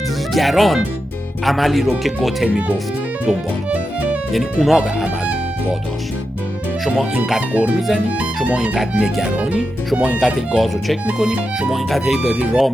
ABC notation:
X:1
M:4/4
L:1/8
Q:"Swing" 1/4=229
K:Fm
V:1 name="Violin"
z8 | z4 (3A B A G c | d c B =A _A G (3A B d | =d F =A d =e f d _d |
c d =e f e f g a | g3 z4 z | =B c =d =e f g =b c' | b a g f =e a c' =a |
(3b c' b a g a f c A | B z2 _g b2 e f | a z2 a c'2 f g | =b z2 b =d'2 g =a |]
V:2 name="Clarinet"
(3B d =e g f e c z2 | z8 | z8 | z8 |
z8 | z8 | z8 | z8 |
z8 | z8 | z8 | z8 |]
V:3 name="Steel-string acoustic guitar"
[C,G,B,=EG] z [C,G,B,EG] z [C,G,B,EG] z [C,G,B,EG] z | [F,CFA] z [F,CFA] z [F,CFA] [CFA] [F,CFA] z | [D,A,CFA] z [D,A,CFA] z [D,A,CFA] [CFA] [D,A,CFA] z | [=B,,F,=B,=DG=B] z [B,,F,B,DGB] z [B,,F,B,DGB] [B,DGB] [B,,F,B,DGB] z |
[C,G,B,=EG] z [C,G,B,EG] z [C,G,B,EG] [B,EG] [C,G,B,EG] z | [F,CEA] z [F,CEA] z [F,CEA] [CEA] [F,CEA] z | [=D,F,=B,=DG] z [D,F,B,DG] z [D,F,B,DG] [B,DG] [D,F,B,DG] z | [C,G,B,=EG] z [C,G,B,EG] z [C,G,B,EG] [B,EG] [C,G,B,EG] z |
[F,A,CG] z [F,A,CG] z [F,A,CG] [A,CG] [F,A,CG] z | [D,F,B,D_G] z [D,F,B,DG] z [D,F,B,DG] z [D,F,B,DG] z | [F,A,DFc] z [F,A,DFc] z [F,A,DFc] z [F,A,DFc] z | [=D,F,=B,=DG] z [D,F,B,DG] z [D,F,B,DG] z [D,F,B,DG] z |]
V:4 name="Steel-string acoustic guitar"
[C,G,B,=EG] z [C,G,B,EG] z [C,G,B,EG] z [C,G,B,EG] z | z8 | z8 | z8 |
z8 | [F,CEA] z [F,CEA] z [F,CEA] z [F,CEA] z | [=D,F,=B,=DG] z [D,F,B,DG] z [D,F,B,DG] z [D,F,B,DG] z | [C,G,B,=EG] z [C,G,B,EG] z [C,G,B,EG] z [C,G,B,EG] z |
[F,A,CG] z [F,A,CG] z [F,A,CG] z [F,A,CG] z | z8 | z8 | z8 |]
V:5 name="Fretless electric bass" clef=bass
C,,2 F,,2 =E,,2 C,,2 | F,,,2 G,,,2 A,,,2 C,,2 | D,,2 F,,2 A,,2 C,2 | =B,, z G,,2 F,, z =D,,2 |
C,,2 B,,,2 A,,,2 G,,,2 | F,,,2 A,,,2 B,,,2 C,,2 | G,,2 F,,2 =A,,2 =B,,2 | C,2 B,,2 G,,2 =E,,2 |
C,,2 B,,,2 A,,,2 G,,,2 | _G,,,2 B,,,2 D,,2 E,,2 | F,,2 A,,2 B,,2 A,,2 | G,,2 F,,2 =E,,2 =D,,2 |]